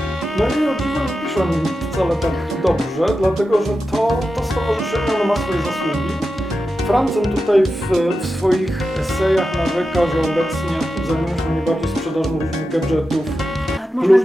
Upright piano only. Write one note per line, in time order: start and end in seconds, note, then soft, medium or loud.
0.21 0.34 F3 medium
0.21 0.34 G3 medium
0.21 0.34 C#4 loud
0.38 0.43 G3 soft
0.38 0.43 C#4 soft
0.50 0.57 G3 soft
0.50 0.57 C#4 soft
0.66 0.76 D#3 medium
0.78 0.91 F3 medium
0.78 0.91 G3 medium
0.78 0.91 C#4 medium
1.07 1.19 G3 medium
1.07 1.20 C#4 medium
1.24 1.33 D#3 medium
1.36 1.48 G3 medium
1.36 1.48 C#4 medium
1.65 1.77 D#3 medium
1.81 1.90 F3 medium
1.81 1.90 G3 medium
1.81 1.91 C#4 medium
1.93 2.00 G3 soft
1.93 2.00 C#4 soft
2.22 2.34 D#3 medium
2.50 2.62 F3 medium
2.50 2.63 G3 medium
2.50 2.63 C#4 medium
2.67 2.72 G3 soft
2.67 2.72 C#4 soft
2.79 2.86 G3 soft
2.79 2.86 C#4 soft
2.95 3.05 D#3 medium
3.08 3.20 F3 medium
3.08 3.20 G3 medium
3.08 3.20 C#4 medium
3.37 3.49 G3 medium
3.37 3.49 C#4 medium
3.53 3.62 D#3 medium
3.66 3.77 G3 medium
3.66 3.78 C#4 medium
3.94 4.06 D#3 medium
4.10 4.19 F3 medium
4.10 4.19 G3 medium
4.10 4.19 C#4 medium
4.22 4.29 G3 soft
4.22 4.29 C#4 soft
4.51 4.63 D#3 medium
4.79 4.91 F3 medium
4.79 4.91 G3 medium
4.79 4.92 C#4 loud
4.95 5.00 G3 soft
4.95 5.01 C#4 soft
5.08 5.15 G3 soft
5.08 5.14 C#4 soft
5.24 5.33 D#3 medium
5.36 5.48 F3 medium
5.36 5.49 G3 medium
5.36 5.49 C#4 medium
5.65 5.77 G3 medium
5.65 5.77 C#4 medium
5.82 5.91 D#3 medium
5.94 6.06 G3 medium
5.94 6.06 C#4 medium
6.23 6.35 D#3 medium
6.39 6.48 F3 medium
6.39 6.48 G3 medium
6.39 6.48 C#4 medium
6.51 6.58 G3 soft
6.51 6.58 C#4 soft
6.80 6.92 G#2 medium
6.80 6.92 D#3 medium
7.08 7.20 F#3 medium
7.08 7.20 A#3 medium
7.08 7.20 C4 loud
7.25 7.30 A#3 soft
7.25 7.30 C4 soft
7.37 7.43 A#3 soft
7.37 7.43 C4 soft
7.53 7.63 G#2 medium
7.53 7.63 D#3 medium
7.66 7.78 F#3 medium
7.66 7.78 A#3 medium
7.66 7.78 C4 medium
7.94 8.06 A#3 medium
7.94 8.06 C4 medium
8.10 8.20 G#2 soft
8.10 8.20 D#3 medium
8.23 8.35 A#3 medium
8.23 8.35 C4 medium
8.52 8.64 G#2 medium
8.52 8.63 D#3 medium
8.68 8.77 F#3 medium
8.68 8.77 A#3 medium
8.68 8.77 C4 medium
8.80 8.87 A#3 soft
8.80 8.87 C4 soft
9.09 9.21 D#3 medium
9.37 9.49 F3 medium
9.37 9.49 G3 medium
9.37 9.49 C#4 loud
9.53 9.59 G3 soft
9.53 9.59 C#4 soft
9.66 9.72 G3 soft
9.66 9.72 C#4 soft
9.82 9.91 D#3 medium
9.94 10.06 F3 medium
9.94 10.07 G3 medium
9.94 10.07 C#4 medium
10.23 10.35 G3 medium
10.23 10.36 C#4 medium
10.40 10.49 D#3 medium
10.52 10.64 G3 medium
10.52 10.64 C#4 medium
10.81 10.93 D#3 medium
10.96 11.06 F3 medium
10.96 11.06 G3 medium
10.96 11.06 C#4 medium
11.09 11.16 G3 soft
11.09 11.16 C#4 soft
11.38 11.50 D#3 medium
11.66 11.79 F3 medium
11.66 11.79 G3 medium
11.66 11.79 C#4 loud
11.83 11.88 G3 soft
11.83 11.88 C#4 soft
11.95 12.02 G3 soft
11.95 12.02 C#4 soft
12.11 12.21 D#3 medium
12.24 12.36 F3 medium
12.24 12.36 G3 medium
12.24 12.36 C#4 medium
12.52 12.65 G3 medium
12.52 12.65 C#4 medium
12.69 12.79 D#3 medium
12.81 12.94 G3 medium
12.81 12.94 C#4 medium
13.11 13.23 D#3 medium
13.26 13.36 F3 medium
13.26 13.36 G3 medium
13.26 13.36 C#4 medium
13.40 13.46 G3 soft
13.40 13.46 C#4 soft
13.68 13.78 D#3 medium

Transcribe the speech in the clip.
No i o dziwo nie pisze o nim wcale tak dobrze, dlatego że to, to stowarzyszenie ono ma swoje zasługi. Francen tutaj w, w, swoich esejach narzeka, że obecnie zajmują się oni bardziej sprzedażą różnych gadżetów, tak, można Plus...